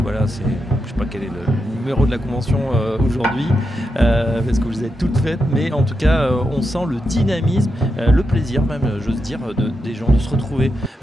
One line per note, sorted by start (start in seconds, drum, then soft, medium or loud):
0.07 taiko high soft
0.19 taiko low-mid medium
0.19 taiko mid medium
0.19 taiko high soft
0.34 taiko high soft
0.44 taiko medium
0.44 taiko low-mid medium
0.44 taiko mid medium
0.44 taiko high medium
0.59 taiko high soft
0.71 taiko low-mid medium
0.71 taiko mid medium
0.71 taiko high soft
0.86 taiko high soft
0.95 taiko medium
0.95 taiko high medium
1.10 taiko high soft
1.22 taiko high soft
1.47 taiko low-mid medium
1.47 taiko mid medium
1.47 taiko high medium
1.62 taiko high soft
1.74 taiko high soft
1.87 taiko high soft
1.96 taiko medium
1.96 taiko low-mid medium
1.96 taiko mid medium
1.96 taiko high medium
2.13 taiko high soft
2.25 taiko high soft
2.36 taiko low-mid medium
2.36 taiko mid medium
2.36 taiko high soft
2.48 taiko medium
2.48 taiko low-mid medium
2.48 taiko mid medium
2.48 taiko high medium
2.63 taiko high soft
2.73 taiko low-mid medium
2.73 taiko mid medium
2.73 taiko high soft
2.99 taiko medium
2.99 taiko low-mid medium
2.99 taiko mid medium
2.99 taiko high medium
3.13 taiko high soft
3.24 taiko rim medium
3.24 taiko high soft
3.40 taiko high soft
3.50 taiko low-mid medium
3.50 taiko mid medium
3.50 taiko high medium
3.66 taiko high soft
3.78 taiko high soft
3.90 taiko high soft
4.00 taiko loud
4.00 taiko low-mid medium
4.00 taiko mid medium
4.00 taiko high medium
4.13 taiko low-mid medium
4.13 taiko mid medium
4.13 taiko high soft
4.26 taiko low-mid medium
4.26 taiko mid medium
4.26 taiko high medium
4.39 taiko low-mid medium
4.39 taiko mid medium
4.39 taiko high soft
4.51 taiko medium
4.51 taiko high medium
4.66 taiko high soft
4.78 taiko high soft
4.92 taiko high soft
5.02 taiko medium
5.02 taiko high medium
5.14 taiko low-mid medium
5.14 taiko mid medium
5.30 taiko high soft
5.40 taiko low-mid medium
5.40 taiko mid medium
5.52 taiko low-mid medium
5.52 taiko mid medium
5.52 taiko high medium
5.68 taiko high soft
5.78 taiko low-mid medium
5.78 taiko mid medium
6.04 taiko medium
6.04 taiko low-mid medium
6.04 taiko mid medium
6.04 taiko high medium
6.16 taiko low-mid medium
6.16 taiko mid medium
6.16 taiko high soft
6.29 taiko low-mid medium
6.29 taiko mid medium
6.29 taiko high medium
6.41 taiko low-mid medium
6.41 taiko mid medium
6.41 taiko high soft
6.55 taiko medium
6.55 taiko high medium
6.70 taiko high soft
6.82 taiko high soft
6.94 taiko high soft
7.06 taiko medium
7.06 taiko high medium
7.17 taiko low-mid medium
7.17 taiko mid medium
7.33 taiko high soft
7.42 taiko low-mid medium
7.42 taiko mid medium
7.56 taiko low-mid medium
7.56 taiko mid medium
7.56 taiko high medium
7.70 taiko high soft
7.81 taiko low-mid medium
7.81 taiko mid medium
7.81 taiko high soft
7.95 taiko high soft
8.07 taiko loud
8.07 taiko low-mid medium
8.07 taiko mid medium
8.07 taiko high medium
8.20 taiko high soft
8.32 taiko low-mid medium
8.32 taiko mid medium
8.32 taiko high soft
8.45 taiko high soft
8.57 taiko medium
8.57 taiko low-mid medium
8.57 taiko mid medium
8.57 taiko high medium
8.70 taiko high soft
8.82 taiko low-mid medium
8.82 taiko mid medium
8.82 taiko high soft
8.96 taiko high soft
9.07 taiko medium
9.07 taiko high medium
9.21 taiko high soft
9.35 taiko high soft
9.57 taiko low-mid medium
9.57 taiko mid medium
9.57 taiko high medium
9.71 taiko high soft
9.84 taiko high soft
9.96 taiko high soft
10.07 taiko medium
10.07 taiko low-mid medium
10.07 taiko mid medium
10.07 taiko high medium
10.21 taiko high soft
10.33 taiko low-mid medium
10.33 taiko mid medium
10.33 taiko high soft
10.46 taiko high soft
10.58 taiko medium
10.58 taiko low-mid medium
10.58 taiko mid medium
10.58 taiko high medium
10.70 taiko high soft